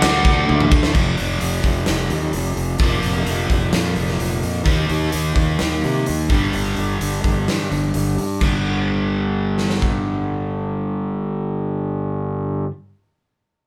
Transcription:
0.00 0.43 D2 loud
0.00 0.69 D3 medium
0.00 0.69 A3 loud
0.00 0.69 D4 loud
0.00 0.67 D5 medium
0.00 0.66 F#5 loud
0.00 snare loud
0.00 crash medium
0.25 kick medium
0.49 0.69 D2 loud
0.49 high tom medium
0.60 mid tom medium
0.70 0.92 D2 medium
0.70 0.94 D3 medium
0.70 0.93 A3 medium
0.70 0.92 D4 medium
0.70 kick loud
0.83 snare loud
0.93 1.15 F1 medium
0.93 2.78 F2 medium
0.93 2.79 C3 medium
0.93 2.80 F3 medium
0.93 kick medium
0.93 crash medium
1.17 1.40 F1 medium
1.17 open hi-hat soft
1.41 1.62 F1 medium
1.41 open hi-hat medium
1.63 1.84 F1 medium
1.63 kick medium
1.63 open hi-hat soft
1.86 2.08 F1 medium
1.86 snare medium
1.86 open hi-hat medium
2.10 2.31 D#2 medium
2.10 open hi-hat medium
2.33 2.54 F1 medium
2.33 open hi-hat medium
2.57 2.77 F1 medium
2.57 open hi-hat soft
2.78 3.00 F1 medium
2.78 4.64 A#2 medium
2.78 4.66 F3 medium
2.78 kick medium
2.78 open hi-hat medium
2.83 4.66 A#3 medium
3.03 3.24 F1 medium
3.03 open hi-hat soft
3.26 3.47 F1 medium
3.26 open hi-hat medium
3.50 3.71 F1 medium
3.50 kick medium
3.50 open hi-hat soft
3.73 3.94 F2 medium
3.73 snare loud
3.73 open hi-hat medium
3.96 4.17 F1 medium
3.96 open hi-hat soft
4.08 snare soft
4.20 4.41 F1 medium
4.20 open hi-hat medium
4.43 4.64 F2 medium
4.43 open hi-hat soft
4.64 4.87 D#2 medium
4.64 6.27 D#3 medium
4.64 6.34 A#3 medium
4.64 6.29 D#4 loud
4.64 kick medium
4.64 open hi-hat medium
4.89 5.10 D#2 medium
4.89 open hi-hat soft
5.12 5.34 D#2 medium
5.12 open hi-hat medium
5.36 5.57 D#2 medium
5.36 kick medium
5.36 open hi-hat soft
5.59 5.81 D#2 medium
5.59 snare medium
5.59 open hi-hat medium
5.84 6.05 C3 medium
5.84 open hi-hat soft
6.06 6.29 D#2 medium
6.06 open hi-hat medium
6.30 6.51 G1 medium
6.30 8.16 G2 medium
6.30 8.17 D3 medium
6.30 kick medium
6.30 open hi-hat soft
6.34 8.18 G3 medium
6.53 6.75 G1 medium
6.53 open hi-hat medium
6.76 6.98 G1 medium
6.76 open hi-hat soft
7.01 7.22 G1 medium
7.01 open hi-hat medium
7.24 7.45 G1 medium
7.24 kick medium
7.24 open hi-hat soft
7.48 7.68 G2 medium
7.48 snare medium
7.48 open hi-hat medium
7.71 7.92 G1 medium
7.71 open hi-hat soft
7.94 8.15 G1 medium
7.94 open hi-hat medium
8.18 8.39 G2 medium
8.18 open hi-hat soft
8.41 12.64 G1 medium
8.41 12.67 G2 medium
8.41 12.70 D3 medium
8.41 12.71 G3 medium
8.41 kick medium
8.41 crash medium
9.58 snare soft
9.70 snare medium
9.82 kick medium

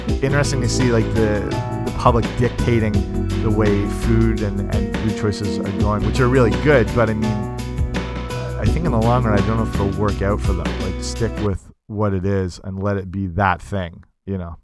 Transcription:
0.00 11.46 E4 medium
0.07 0.58 A3 medium
0.07 0.59 C#4 medium
0.07 0.59 E4 medium
0.07 0.60 G4 medium
0.07 kick loud
0.07 open hi-hat medium
0.07 shaker soft
0.28 1.13 A1 medium
0.28 snare soft
0.28 shaker soft
0.44 0.77 B3 loud
0.44 open hi-hat medium
0.44 shaker medium
0.60 2.89 A3 medium
0.60 2.90 C#4 medium
0.60 triangle medium
0.60 shaker soft
0.65 2.91 E4 medium
0.65 2.92 G4 medium
0.79 1.14 B4 medium
0.79 snare loud
0.79 open hi-hat medium
0.79 shaker soft
1.00 snare soft
1.00 shaker soft
1.15 1.48 C#2 medium
1.15 1.48 C#4 medium
1.15 snare soft
1.15 open hi-hat medium
1.15 shaker medium
1.35 closed hi-hat soft
1.35 shaker soft
1.51 2.56 A1 medium
1.51 1.86 B2 medium
1.51 open hi-hat medium
1.51 shaker soft
1.72 shaker soft
1.86 2.19 B3 medium
1.86 open hi-hat medium
1.86 shaker medium
2.07 kick medium
2.07 shaker soft
2.22 2.55 B3 medium
2.22 snare loud
2.22 open hi-hat medium
2.22 shaker medium
2.44 snare soft
2.58 3.10 F#1 medium
2.58 2.93 B4 medium
2.58 open hi-hat medium
2.58 shaker medium
2.79 shaker soft
2.92 3.44 G3 medium
2.92 3.45 A#3 medium
2.92 3.45 E4 medium
2.92 3.46 F#4 medium
2.92 kick loud
2.92 open hi-hat medium
2.92 shaker soft
3.14 3.98 F#1 medium
3.14 shaker soft
3.30 snare soft
3.30 open hi-hat medium
3.30 shaker medium
3.46 5.39 G3 medium
3.46 5.41 A#3 medium
3.50 5.42 E4 medium
3.50 5.43 F#4 medium
3.50 shaker soft
3.65 4.69 F#4 medium
3.65 snare loud
3.65 open hi-hat medium
3.65 shaker soft
3.85 shaker soft
4.02 4.38 A#1 loud
4.02 snare soft
4.02 open hi-hat medium
4.02 shaker medium
4.21 closed hi-hat soft
4.21 shaker soft
4.37 4.89 F#1 loud
4.37 open hi-hat medium
4.37 shaker soft
4.57 shaker soft
4.72 5.05 A#3 medium
4.72 kick medium
4.72 open hi-hat medium
4.72 shaker medium
4.92 5.07 C#2 medium
4.92 snare loud
4.92 shaker soft
5.08 5.80 A#3 medium
5.08 open hi-hat medium
5.08 shaker soft
5.43 5.57 G3 medium
5.43 5.58 A#3 medium
5.43 5.59 E4 medium
5.43 5.59 A#4 medium
5.43 open hi-hat medium
5.43 shaker medium
5.63 snare soft
5.63 shaker soft
5.78 6.30 A3 medium
5.78 6.30 B3 medium
5.78 6.31 D4 medium
5.78 6.32 F#4 medium
5.78 kick loud
5.78 open hi-hat medium
5.78 shaker soft
5.99 6.84 B1 loud
5.99 snare soft
5.99 shaker soft
6.15 6.48 B3 loud
6.15 open hi-hat medium
6.15 shaker medium
6.32 8.60 A3 medium
6.32 8.62 B3 medium
6.32 triangle medium
6.32 shaker soft
6.37 8.63 D4 medium
6.37 8.64 F#4 medium
6.51 6.85 B4 medium
6.51 snare loud
6.51 open hi-hat medium
6.51 shaker soft
6.70 snare soft
6.70 shaker soft
6.86 7.19 D2 medium
6.86 7.19 D4 medium
6.86 snare soft
6.86 open hi-hat medium
6.86 shaker medium
7.07 closed hi-hat soft
7.07 shaker soft
7.22 8.27 B1 medium
7.22 7.57 B2 medium
7.22 open hi-hat medium
7.22 shaker medium
7.43 shaker soft
7.58 7.91 B3 medium
7.58 open hi-hat medium
7.58 shaker medium
7.77 kick loud
7.77 shaker soft
7.94 8.27 B3 medium
7.94 snare loud
7.94 open hi-hat medium
7.94 shaker soft
8.16 snare soft
8.30 8.82 B1 medium
8.30 8.64 B4 medium
8.30 open hi-hat medium
8.30 shaker medium
8.49 shaker soft
8.65 9.16 A3 medium
8.65 9.17 B3 medium
8.65 9.17 D4 medium
8.65 9.18 F#4 medium
8.65 kick loud
8.65 open hi-hat medium
8.65 shaker medium
8.86 9.70 B1 loud
8.86 shaker soft
9.02 snare soft
9.02 open hi-hat medium
9.02 shaker medium
9.18 11.46 A3 medium
9.18 11.46 B3 medium
9.18 shaker soft
9.23 11.46 D4 medium
9.23 11.46 F#4 medium
9.37 10.41 F#4 medium
9.37 snare loud
9.37 open hi-hat medium
9.37 shaker soft
9.57 shaker soft
9.73 10.09 D2 loud
9.73 snare soft
9.73 open hi-hat medium
9.73 shaker medium
9.92 closed hi-hat soft
9.92 shaker soft
10.08 11.46 B1 medium
10.08 open hi-hat medium
10.08 shaker medium
10.30 shaker soft
10.44 10.77 B3 medium
10.44 kick medium
10.44 open hi-hat medium
10.44 shaker medium
10.65 snare loud
10.65 shaker soft
10.80 11.46 B3 loud
10.80 open hi-hat medium
10.80 shaker soft
11.16 open hi-hat medium
11.16 shaker medium
11.36 snare soft
11.36 shaker soft

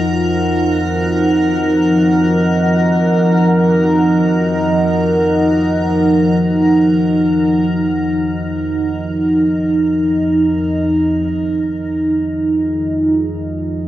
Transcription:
0.00 11.29 F2 medium
0.00 11.28 F3 medium
0.00 11.31 F3 medium
0.00 13.87 D#4 medium
0.00 11.32 A#4 medium
0.00 12.48 A#4 medium
0.00 11.31 F#5 medium
11.30 13.87 F2 medium
11.30 13.87 F3 medium
12.03 13.87 G#4 medium
12.22 13.87 F4 medium

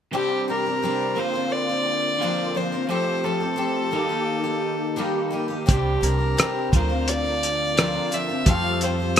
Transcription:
0.13 0.48 C3 medium
0.13 0.47 G3 medium
0.13 0.47 C4 medium
0.13 0.48 D4 medium
0.13 0.46 G4 medium
0.13 0.49 G4 medium
0.48 0.65 G3 soft
0.48 0.65 C4 soft
0.48 0.66 D4 medium
0.48 0.65 G4 soft
0.48 1.21 A#4 medium
0.66 0.82 C4 soft
0.66 0.84 D4 soft
0.66 0.83 G4 soft
0.82 1.17 C3 medium
0.82 1.15 G3 medium
0.82 1.15 C4 medium
0.82 1.15 D4 medium
0.82 1.18 G4 medium
1.15 2.17 D3 medium
1.15 1.34 F3 soft
1.15 2.19 A#3 medium
1.15 1.34 C4 soft
1.15 1.34 D4 medium
1.15 2.20 F4 medium
1.15 1.32 A#4 medium
1.19 1.53 C5 medium
1.33 1.70 C4 soft
1.33 1.69 D4 soft
1.33 1.68 A#4 soft
1.51 2.57 D5 medium
1.69 2.21 C4 soft
1.69 2.22 D4 soft
1.69 2.21 A#4 soft
2.20 2.56 D3 medium
2.20 2.53 F3 medium
2.20 2.88 A#3 medium
2.20 2.55 C4 medium
2.20 2.56 D4 medium
2.20 2.88 F4 medium
2.20 2.56 A#4 medium
2.55 2.73 F3 soft
2.55 2.73 C4 medium
2.55 2.73 D4 medium
2.55 2.71 A#4 medium
2.55 2.88 C5 medium
2.72 2.89 C4 soft
2.72 2.90 D4 soft
2.72 2.90 A#4 soft
2.89 3.23 F3 medium
2.89 3.92 A3 medium
2.89 3.24 C4 medium
2.89 3.25 G4 medium
2.89 3.25 A4 medium
2.89 3.26 C5 medium
3.24 3.42 F3 medium
3.24 3.42 C4 medium
3.24 3.40 G4 soft
3.24 5.33 A4 medium
3.24 3.39 A4 medium
3.40 3.56 C4 soft
3.40 3.57 G4 soft
3.40 3.57 A4 soft
3.56 3.91 F3 medium
3.56 3.92 C4 medium
3.56 3.92 G4 medium
3.56 3.93 A4 medium
3.91 4.96 D#3 medium
3.91 4.10 G3 medium
3.91 4.11 A#3 medium
3.91 4.09 D#4 medium
3.91 4.08 G4 medium
4.09 4.45 A#3 soft
4.09 4.44 D#4 soft
4.09 4.42 G4 soft
4.44 4.96 A#3 soft
4.44 4.97 D#4 soft
4.44 4.97 G4 medium
4.96 5.32 D#3 medium
4.96 5.29 G3 medium
4.96 5.31 A#3 medium
4.96 5.32 D#4 medium
4.96 5.32 G4 medium
5.30 5.49 G3 medium
5.30 5.50 A#3 medium
5.30 5.49 D#4 medium
5.30 5.47 G4 medium
5.48 5.67 A#3 soft
5.48 5.66 D#4 soft
5.48 5.66 G4 medium
5.66 5.99 C2 medium
5.66 6.02 C3 medium
5.66 5.99 G3 medium
5.66 6.01 C4 medium
5.66 6.02 D4 medium
5.66 6.03 G4 medium
5.66 6.04 G4 medium
5.66 kick loud
5.66 closed hi-hat medium
6.01 6.33 C2 medium
6.01 6.19 G3 soft
6.01 6.20 C4 medium
6.01 6.19 D4 medium
6.01 6.17 G4 medium
6.01 6.72 A#4 medium
6.01 closed hi-hat medium
6.19 6.37 C4 soft
6.19 6.37 D4 soft
6.19 6.37 G4 soft
6.37 6.72 C3 medium
6.37 6.72 G3 medium
6.37 6.72 C4 medium
6.37 6.73 D4 medium
6.37 6.73 G4 medium
6.37 cross-stick medium
6.37 closed hi-hat medium
6.72 7.96 D2 medium
6.72 7.75 D3 medium
6.72 6.90 F3 medium
6.72 6.90 C4 medium
6.72 6.89 D4 medium
6.72 7.76 F4 medium
6.72 6.88 A#4 medium
6.72 7.09 C5 medium
6.72 kick medium
6.72 closed hi-hat soft
6.89 7.25 C4 soft
6.89 7.24 D4 soft
6.89 7.23 A#4 soft
7.08 8.16 D5 medium
7.08 closed hi-hat medium
7.25 7.78 C4 soft
7.25 7.77 D4 soft
7.25 7.76 A#4 soft
7.43 closed hi-hat medium
7.77 8.12 D3 medium
7.77 8.10 F3 medium
7.77 8.11 C4 medium
7.77 8.12 D4 medium
7.77 8.44 F4 medium
7.77 8.13 A#4 medium
7.77 cross-stick medium
7.77 closed hi-hat medium
8.11 8.28 F3 medium
8.11 8.29 C4 medium
8.11 8.28 D4 medium
8.11 8.27 A#4 medium
8.11 8.51 E5 medium
8.11 closed hi-hat medium
8.28 8.47 C4 soft
8.28 8.46 D4 soft
8.28 8.46 A#4 soft
8.45 9.19 F2 medium
8.45 8.81 F3 medium
8.45 9.19 G3 medium
8.45 8.81 A3 medium
8.45 8.81 C4 medium
8.45 8.82 F4 medium
8.45 8.82 G4 medium
8.45 9.19 A4 medium
8.45 8.82 F5 medium
8.45 kick medium
8.45 closed hi-hat medium
8.81 8.98 A3 soft
8.81 8.99 C4 medium
8.81 8.99 F4 medium
8.81 8.99 G4 medium
8.81 9.19 C5 medium
8.81 closed hi-hat soft
9.00 9.16 C4 soft
9.00 9.17 F4 soft
9.00 9.16 G4 soft
9.16 closed hi-hat medium

